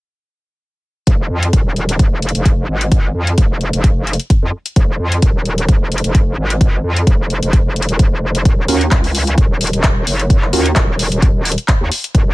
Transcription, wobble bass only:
1.07 F1
1.30 F2
1.53 D#1
1.99 F1
2.35 F1
2.68 G#1
3.15 F2
3.38 F1
3.73 F1
4.43 F2
4.76 F1
4.99 F2
5.22 D#1
5.69 F1
6.04 F1
6.38 G#1
6.84 F2
7.07 F1
7.42 F1
7.66 F1
7.89 D#1
7.99 F1
8.45 D#1
8.68 D#2
8.91 C#2
9.38 D#1
9.73 D#1
10.07 F#1
10.53 D#2
10.76 D#1
11.12 D#1
11.81 D#2
12.15 D#1

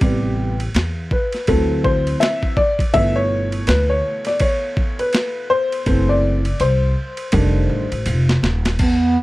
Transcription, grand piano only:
Already playing: G4
0.01 C3 G3 B3
1.12 B4
1.48 E3 F#3 C4 A4
1.84 C5
2.20 E5
2.57 D5
2.93 B2 E3 A3 E5
3.16 C#5
3.68 B4
3.90 C#5
4.27 D5
4.41 C#5
4.99 B4
5.50 C5
5.86 E3 A3 C4
6.09 D5
6.61 C5
7.32 D#3 G3 A3 D4

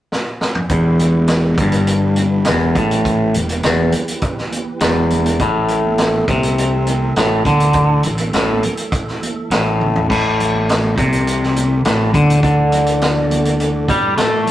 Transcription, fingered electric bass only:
0.69 E1
1.57 G1
2.49 E1
2.76 A1
3.35 E1
3.64 E1
4.82 E1
5.40 A1
6.28 C2
7.17 A1
7.45 D2
8.05 A1
8.34 A1
9.50 A1
10.11 A1
10.98 C2
11.85 A1
12.14 D2
12.43 D2
13.89 G2
14.19 A2

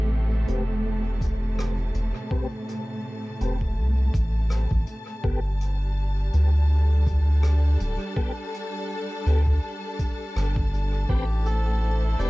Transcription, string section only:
Already playing: A2 C3 A3 G4
0.82 A5
5.24 G3
5.65 D4
6.76 A4
11.09 A3
11.25 E4
11.38 C5

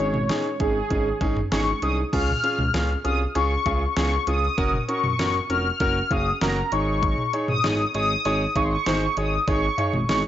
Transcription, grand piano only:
0.00 C#4 D#4 G#4
0.29 C#4 D#4 G#4
0.60 C#4 D#4 G#4
0.90 C#4 D#4 G#4
1.21 C#4 D#4 G#4
1.52 C#4 D#4 G#4
1.82 C#4 D#4 G#4
2.13 C#4 F4 G#4
2.43 C#4 F4 G#4
2.74 C#4 F4 G#4
3.04 C#4 F4 G#4
3.35 C#4 F4 G#4
3.66 C#4 F4 G#4
3.96 C#4 F4 G#4
4.27 C#4 F4 G#4
4.58 C#4 F#4 A#4
4.88 C#4 F#4 A#4
5.19 C#4 F#4 A#4
5.50 C#4 F#4 A#4
5.80 C#4 F#4 A#4
6.11 C#4 F#4 G#4
6.41 C#4 F#4 A#4
6.72 D#4 G#4 C#5
7.33 D#4 G#4 C#5
7.64 D#4 G#4 C#5
7.95 D#4 G#4 C#5
8.25 D#4 G#4 C#5
8.56 D#4 G#4 C#5
8.87 D#4 G#4 C5
9.17 D#4 G#4 C#5
9.48 D#4 G#4 C#5
9.79 D#4 G#4 C#5
10.09 D#4 G#4 C#5

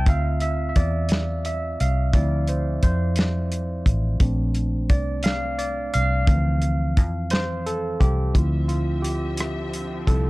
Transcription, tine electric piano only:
0.07 C4 F4 E5 F5
0.42 E5
0.69 E5
0.76 D5
1.46 E5
1.81 F5
2.14 F3 C4 E4 D5
2.49 C5
2.83 C5
4.20 A3 C4 D4
4.90 D5
5.24 F5
5.58 D5
5.94 F5
6.27 E3 F3 C4
7.31 C5
7.66 A4
8.00 G4
8.34 F3 C4 E4 F4
8.68 F4
9.02 G4
10.07 F3 C4 E4 A4

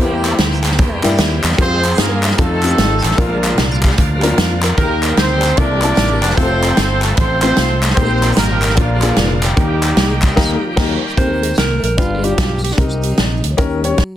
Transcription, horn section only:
0.00 G3 A#3 C4 G4
1.59 C4 F4 G#4 C5
2.00 A#3 F4 A#4
2.40 A3 C4 D#4 A4
3.19 F3 A#3 D4 F4
4.77 A#3 D#4 G4 A#4
5.17 C4 D#4 G4 C5
5.57 D4 G4 A#4 D5
6.21 D4 D5
6.36 C4 F4 A4 C5
7.02 A3 A4
7.16 C4 F4 A4 C5
7.41 C4 F4 A4 C5
7.95 C4 D#4 G4 C5
8.35 A#3 D#4 G4 A#4
8.76 F3 A#3 D4 F4
9.42 G3 A#3 D#4 G4

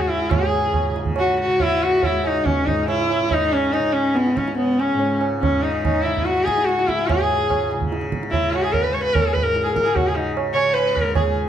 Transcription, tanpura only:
Already playing: C#2 G#2 C#3
0.32 G#2
0.90 C#3
1.48 C#3
2.09 C#2
2.66 G#2
3.20 C#3
3.79 C#3
4.37 C#2
4.95 G#2
5.49 C#3
6.07 C#3
6.62 C#2
7.20 G#2
7.75 C#3
8.32 C#3
8.89 C#2
9.42 G#2
9.98 C#3
10.54 C#3
11.03 C#2

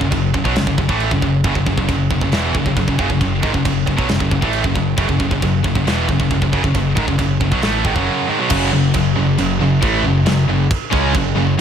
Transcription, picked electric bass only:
0.01 F#1
0.12 F#1
0.35 F#1
0.45 B1
0.56 F#1
0.67 F#1
0.78 F#1
0.90 A1
1.12 F#1
1.23 F#1
1.44 F#1
1.56 F#1
1.67 F#1
1.78 F#1
1.89 F#1
2.11 F#1
2.22 F#1
2.32 E1
2.55 F#1
2.66 F#1
2.76 F#1
2.88 F#1
2.99 F#1
3.10 F#1
3.21 F#1
3.44 G#1
3.54 F#1
3.65 F#1
3.88 F#1
3.99 B1
4.10 F#1
4.21 F#1
4.31 F#1
4.43 A1
4.64 F#1
4.76 F#1
4.98 F#1
5.09 F#1
5.20 F#1
5.31 F#1
5.43 F#1
5.65 F#1
5.76 F#1
5.87 E1
6.09 F#1
6.20 F#1
6.31 F#1
6.42 F#1
6.53 F#1
6.64 F#1
6.75 F#1
6.97 G#1
7.08 F#1
7.19 F#1
7.41 F#1
7.52 B1
7.63 A1
7.85 G#1
7.96 F#1
8.51 F#1
8.73 F#1
8.95 F#1
9.17 F#1
9.39 F#1
9.61 F#1
9.82 A1
10.03 F#1
10.26 F#1
10.48 F#1
10.93 C#2
11.15 F#1
11.35 F#1

